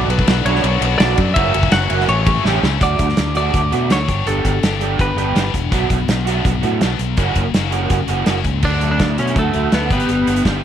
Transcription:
Already playing: F#3 B3 D4 A4 F#5 B5
0.08 B1 B3 D4 F#4 B4, muted overdriven electric guitar stroke, ride
0.19 kick
0.27 B1 F#3 B3 D4 F#4, muted overdriven electric guitar stroke, snare, ride
0.45 B1 F#3 B3 D4 F#4 C#5, ride
0.55 snare
0.64 B1, muted overdriven electric guitar stroke, ride
0.81 B1, muted overdriven electric guitar stroke, ride
0.98 B1 F#3 B3 D4 F#4 D5, snare, ride
1.17 F#2 B3 D4 F#4, muted overdriven electric guitar stroke, kick, ride
1.34 F#1 E3 A#3 C#4 F#4 C#5 E5 A#5, kick, ride
1.38 F#4
1.53 F#1 C#4 F#4, muted overdriven electric guitar stroke, ride
1.63 kick
1.71 F#1 A#3 C#4 F#4 F#5, muted overdriven electric guitar stroke, snare, ride
1.90 F#1 E3 A#3 C#4 F#4, ride
2.00 snare
2.08 A1 E3 A3 C#4 G4 C#5 E5 A5, muted overdriven electric guitar stroke, ride
2.26 muted overdriven electric guitar stroke, kick, ride
2.44 A1 E3 G3 A3 C#4 G4, snare
2.62 C#2 A3 C#4, muted overdriven electric guitar stroke, snare
2.80 D2 F#3 A3 D4 F#4 D5, kick, closed hi-hat
2.99 D2 A3 D4, kick, closed hi-hat
3.09 snare
3.17 D2 A3 D4, snare, closed hi-hat
3.35 F#3 A3 D4 F#4 D5, closed hi-hat
3.54 D2 A3 D4, kick, closed hi-hat
3.71 B2 F#3 A3 D4 F#4, closed hi-hat
3.90 D2 A3 D4 F#4 C#5, snare, closed hi-hat
4.08 G1 B3 D4 G4, kick, closed hi-hat
4.26 G1 G3 B3 D4 G4 A4, closed hi-hat
4.44 G1 B3 D4, kick, closed hi-hat
4.63 G1 B3 D4 G4, snare, closed hi-hat
4.81 G3 B3 D4 G4, closed hi-hat
4.99 G1 B3 D4 B4, kick, closed hi-hat
5.16 G1 G3 B3 D4 G4, closed hi-hat
5.35 G1 B3 D4 G4, snare, closed hi-hat
5.53 E1 B3 D4, kick, closed hi-hat
5.72 B1 F#3 B3 D4 F#4, kick, closed hi-hat
5.90 B1 F#3 B3, kick, closed hi-hat
6.08 B1 F#3 B3, snare, closed hi-hat
6.25 F#3 B3 D4 F#4, closed hi-hat
6.45 B1 F#3 B3, kick, closed hi-hat
6.62 A2 F#3 B3 D4 F#4, closed hi-hat
6.81 B1 F#3 B3 D4, snare, closed hi-hat
6.99 B1 F#3 B3, closed hi-hat
7.17 F#1 E3 A#3 C#4 F#4, kick, closed hi-hat
7.35 F#1 A#3 C#4, kick, closed hi-hat
7.54 F#1 A#3 C#4 F#4, snare, closed hi-hat
7.71 E3 A#3 C#4 F#4, closed hi-hat
7.90 F#1 A#3 C#4, kick, closed hi-hat
8.08 F#1 E3 A#3 C#4 F#4, closed hi-hat
8.26 F#1 A#3 C#4 F#4, snare, closed hi-hat
8.44 C#2 A#3 C#4, kick, closed hi-hat
8.63 D2 D3 F#3 A3 D4, kick, crash
8.81 F#3 A3, closed hi-hat
8.91 D4
8.99 D2 D3 F#3 A3, kick, snare, closed hi-hat
9.18 B2 F#3 A3 C#4, closed hi-hat
9.27 closed hi-hat
9.36 D2 F#3 A3 F#4, kick, closed hi-hat
9.53 D2 F#3 A3, closed hi-hat
9.72 D2 D3 F#3 A3 B3 D4, snare, closed hi-hat
9.90 G1 G3 B3 D4 G4, kick, closed hi-hat
10.00 closed hi-hat
10.09 G1 G3 B3 D4, closed hi-hat
10.27 G1 B3 D4, closed hi-hat
10.36 closed hi-hat
10.45 G1 G3 B3 D4, kick, snare, closed hi-hat

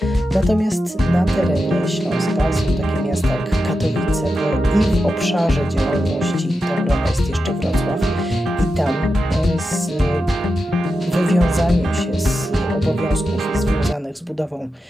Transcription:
Already playing: A#4
0.02 C2 G#3
0.15 kick, snare, closed hi-hat
0.30 snare, closed hi-hat
0.42 F2 F3 G#4, kick, closed hi-hat
0.58 closed hi-hat
0.71 F3 F4, muted clean electric guitar stroke, closed hi-hat
0.86 D#4, closed hi-hat
0.99 F2 C3 G3 G#3 C4 D#4 G4, muted clean electric guitar stroke, kick, snare, closed hi-hat, shekere
1.15 closed hi-hat
1.27 D#3 G#3 C4 G4, kick, snare, closed hi-hat, shekere
1.43 F2 G3, closed hi-hat, shekere
1.55 closed hi-hat, shekere
1.71 F3 G#3 C4 G4
1.83 D#3, open hi-hat, shekere
2.00 shekere
2.11 D#3 F3 G#3 C4 G4, closed hi-hat, shekere
2.27 G#3, snare, closed hi-hat
2.39 C2 D#3 G#3 G4, kick, closed hi-hat, shekere
2.56 snare, shekere
2.68 F3, kick, closed hi-hat, shekere
2.83 D#2 G#3 C4 G4, closed hi-hat
2.95 G3, closed hi-hat, shekere
3.12 F2, shekere
3.23 C3 D#3 G3 G#3 C4 D#4 G4, kick, closed hi-hat, shekere
3.40 muted fingered electric bass stroke, closed hi-hat
3.52 F2 D#3 G#3 C4 G4, kick, snare, closed hi-hat, shekere
3.68 G3, closed hi-hat, shekere
3.80 A#2, snare, closed hi-hat, shekere
3.96 F3 G#3 C4 G4, closed hi-hat
4.05 D#3 A4, muted fingered electric bass stroke, kick, open hi-hat
4.10 A#4, shekere
4.24 F2, shekere
4.36 D#3 G#3 C4 G4, closed hi-hat, shekere
4.53 C2 C4
4.64 D#3 G#3 C4 G4, kick, closed hi-hat, shekere
4.81 snare, closed hi-hat, shekere
4.93 F2 F3 G#4, kick, closed hi-hat, shekere
5.08 G#3 C4 G4, closed hi-hat
5.21 F3 G3 F4, closed hi-hat, shekere
5.37 D#4, closed hi-hat, shekere
5.49 F2 C3 D#3 G3 G#3 C4 D#4 G4, kick, closed hi-hat, shekere
5.65 closed hi-hat
5.77 D#3 G3 G#3 C4 G4, kick, snare, closed hi-hat, shekere
5.93 F2 G3, snare, closed hi-hat, shekere
6.05 closed hi-hat, shekere
6.21 F3 G#3 C4 G4
6.33 D#3, open hi-hat, shekere
6.50 shekere
6.61 F3 G#3 C4 G4, muted clean electric guitar stroke, closed hi-hat, shekere
6.76 G#3, closed hi-hat
6.89 C2 D#3 G#3 C4 G4 D#5, kick, snare, closed hi-hat, shekere
7.05 C5, snare, shekere
7.18 F3 A#4, kick, closed hi-hat, shekere
7.33 D#2 G#3 C4 G4 G#4, closed hi-hat
7.46 G3 F4, closed hi-hat, shekere
7.62 F2 D#4, shekere
7.73 C3 D#3 G3 G#3 C4 D#4 F4 G4, kick, closed hi-hat, shekere
7.89 muted fingered electric bass stroke, closed hi-hat
8.01 F2 D#3 G#3 C4 G4, kick, snare, closed hi-hat, shekere
8.18 G3, closed hi-hat, shekere
8.30 A#2, snare, closed hi-hat, shekere
8.46 F3 G#3 C4 G4, closed hi-hat
8.58 D#3, muted fingered electric bass stroke, kick, open hi-hat, shekere
8.74 F2, snare, shekere
8.86 D#3 G3 G#3 C4 D#4 G4, muted clean electric guitar stroke, closed hi-hat, shekere
9.02 C2 G#3
9.15 D#3 G#3 C4 D#5, muted clean electric guitar stroke, kick, closed hi-hat, shekere
9.30 C5, snare, closed hi-hat, shekere
9.43 F2 F3 A#4, kick, closed hi-hat, shekere
9.58 G#3 C4 G4 G#4, closed hi-hat
9.71 F3 G3 F4, closed hi-hat, shekere
9.87 D#4, closed hi-hat, shekere
9.99 F2 C3 G#3 C4 F4 G4, muted clean electric guitar stroke, kick, closed hi-hat, shekere
10.15 closed hi-hat
10.27 D#3 G#3 C4 G4, kick, snare, closed hi-hat, shekere
10.44 F2 G3, closed hi-hat, shekere
10.56 closed hi-hat, shekere
10.73 F3 G#3 C4 G4
10.84 D#3 G3 G#3 D#4, open hi-hat, shekere
11.00 snare, shekere
11.13 D#3 F3 G#3 C4 G4, closed hi-hat, shekere
11.28 G#3, closed hi-hat
11.41 C2 D#3 G#3 C4 G4, kick, closed hi-hat, shekere
11.57 snare, shekere
11.69 F3, kick, closed hi-hat, shekere
11.84 D#2 G#3 C4 G4, closed hi-hat
11.97 G3, closed hi-hat, shekere
12.13 F2, shekere
12.25 C3 D#3 G3 G#3 C4 D#4 G4, kick, closed hi-hat, shekere
12.41 F4, muted fingered electric bass stroke, snare, closed hi-hat
12.53 F2 D#3 C4 G4 G#4, kick, snare, closed hi-hat, shekere
12.66 G3 A4, closed hi-hat, shekere
12.71 A#4
12.82 A#2, closed hi-hat, shekere
12.98 G#3 C4 G4, muted clean electric guitar stroke, closed hi-hat
13.10 D#3, muted fingered electric bass stroke, kick, open hi-hat, shekere
13.26 F2, shekere
13.38 D#3 G#3 C4 G4, closed hi-hat, shekere
13.54 C2 G#3
13.66 D#3 G#3 C4 G4, kick, closed hi-hat, shekere
13.82 F4, snare, closed hi-hat, shekere

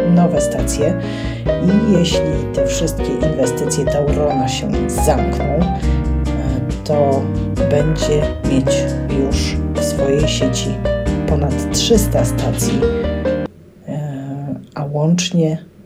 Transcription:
Already playing: A#1 A#2 G3 A#3 D4 C5
0.15 C5, closed hi-hat
0.36 D5, kick, closed hi-hat
0.58 A#1 A#2 G#3 C#4 E4, kick, cross-stick, closed hi-hat
0.80 A#1 C#5, closed hi-hat
1.02 G#3 C#4 E4, closed hi-hat
1.24 A#1, kick, cross-stick, closed hi-hat
1.45 D#2 D#3 C#4 G4 B4 D#5, kick, closed hi-hat
1.67 C#4 G4 B4, closed hi-hat
1.89 closed hi-hat
1.95 B4
2.11 B3 F#4 A#4 C#5, kick, cross-stick, closed hi-hat
2.33 G#1 G#3, kick, closed hi-hat
2.54 G#1 C#5, closed hi-hat
2.77 cross-stick, closed hi-hat
2.98 D#2 B3 F#4 A#4, kick, closed hi-hat
3.20 D#2 D#3 D#5, kick, cross-stick, closed hi-hat
3.42 B3 F#4 A#4 B4, closed hi-hat
3.64 B4, closed hi-hat
3.85 D#5, kick, closed hi-hat
4.07 D2 D3 G#3 C4 F4, kick, cross-stick, closed hi-hat
4.29 D2 G5, closed hi-hat
4.51 closed hi-hat
4.73 D2 G3 B3 F4, kick, cross-stick, closed hi-hat
4.95 C#2 C#3 G#5, kick, closed hi-hat
5.17 G3 B3 F4 F5, closed hi-hat
5.39 F5, closed hi-hat
5.60 G5, kick, cross-stick, closed hi-hat
5.82 C2 C3 D#3 A#3 D4, kick, closed hi-hat, shaker
6.04 C2, closed hi-hat, shaker
6.25 D#3 A#3 D4, cross-stick, closed hi-hat, shaker
6.47 G2, kick, closed hi-hat, shaker
6.69 G2, kick, cross-stick, closed hi-hat, shaker
6.91 D#3 A#3 D4, closed hi-hat, shaker
7.12 closed hi-hat, shaker
7.35 kick, closed hi-hat, shaker
7.56 G#1 G#2 F#3 B3 D#4 C#5, kick, cross-stick, closed hi-hat, shaker
7.78 G#1 B4, closed hi-hat, shaker
8.01 F#3 B3 D#4 D#5, closed hi-hat, shaker
8.22 D#2 D#5, kick, cross-stick, closed hi-hat, shaker
8.44 C#2 C#3 F3 B3 D#4, kick, closed hi-hat, shaker
8.66 F3 B3 D#4 C#5, closed hi-hat, shaker
8.88 closed hi-hat, shaker
9.09 G3 A#3 D4, kick, cross-stick, closed hi-hat, shaker
9.31 D#2 D#3, kick, closed hi-hat, shaker
9.53 D#2, closed hi-hat, shaker
9.75 G3 A#3 D4 D5, cross-stick, closed hi-hat, shaker
9.97 A#1 C#5, kick, closed hi-hat, shaker
10.18 A#1 A#2, kick, cross-stick, closed hi-hat, shaker
10.23 D#5
10.41 G3 A#3 D#5, closed hi-hat, shaker
10.62 closed hi-hat, shaker
10.84 D5, kick, closed hi-hat, shaker
11.06 D#2 D#3 G3 A#3 D4, kick, cross-stick, closed hi-hat, shaker
11.28 D#2, closed hi-hat, shaker
11.49 G3 A#3 D4, closed hi-hat, shaker
11.71 A#1, kick, cross-stick, closed hi-hat, shaker
11.93 A#1 A#2 G#3 C4 D4, kick, closed hi-hat, shaker
12.16 G#3 C4 D4, closed hi-hat, shaker
12.37 snare, shaker
12.53 snare
12.60 G3 A#3 D4, shaker
12.67 snare
12.82 D#2 D#3 A#4, kick, crash
13.03 D#2 D5, closed hi-hat
13.25 G3 A#3 D4 C5, cross-stick, closed hi-hat

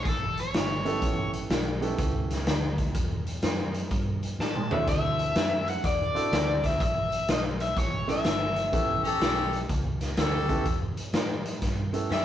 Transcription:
0.03 A1 G#4, kick, snare, closed hi-hat
0.08 A4
0.37 C#5, closed hi-hat
0.53 G1, snare, closed hi-hat
0.85 B3 C#4 E4 G4 A4, closed hi-hat
1.02 A1, kick, closed hi-hat
1.33 closed hi-hat
1.49 B1, snare, closed hi-hat
1.81 B3 C#4 E4 G4 A4, closed hi-hat
1.98 C#2, kick, closed hi-hat
2.31 snare, closed hi-hat
2.46 D2, snare, closed hi-hat
2.78 kick, closed hi-hat
2.95 E2, kick, closed hi-hat
3.27 closed hi-hat
3.42 F#2, snare, closed hi-hat
3.74 closed hi-hat
3.91 G2, kick, closed hi-hat
4.23 closed hi-hat
4.39 A2 A5, snare
4.55 mid tom
4.70 C4 D4 E4 F#4 A4 E5, floor tom
4.87 D2 E5, kick, closed hi-hat, splash
5.19 closed hi-hat
5.36 F#2, snare, closed hi-hat
5.68 F#5, closed hi-hat
5.84 E2 D5, kick, snare, closed hi-hat
6.14 C4 D4 E4 F#4 A4, muted fingered electric bass stroke, closed hi-hat
6.32 D2, snare, closed hi-hat
6.64 E5, kick, snare, closed hi-hat
6.80 A1 E5, kick, closed hi-hat
7.12 closed hi-hat
7.28 B1 D#5, snare, closed hi-hat
7.60 E5, closed hi-hat
7.77 A1 C#5, kick, snare, closed hi-hat
8.07 B3 C#4 E4 G4 A4 E5, snare, closed hi-hat
8.24 G1, snare, closed hi-hat
8.56 closed hi-hat
8.72 A1 B3 C#4 E4 G4 A4, kick, closed hi-hat
9.04 C#4 G4 A4, closed hi-hat
9.21 B1, snare, closed hi-hat
9.53 closed hi-hat
9.69 C#2, kick, closed hi-hat
10.01 snare, closed hi-hat
10.17 D2 C#4 G4 A4, snare, closed hi-hat
10.49 B3 C#4 E4 G4 A4, kick, closed hi-hat
10.65 E2, kick, closed hi-hat
10.96 muted fingered electric bass stroke, closed hi-hat
11.13 A2, snare, closed hi-hat
11.46 closed hi-hat
11.62 G2, kick, snare, closed hi-hat
11.93 B3 C#4 E4 G4 A4, closed hi-hat
12.10 F#2 C#4 G4 A4 E5, snare

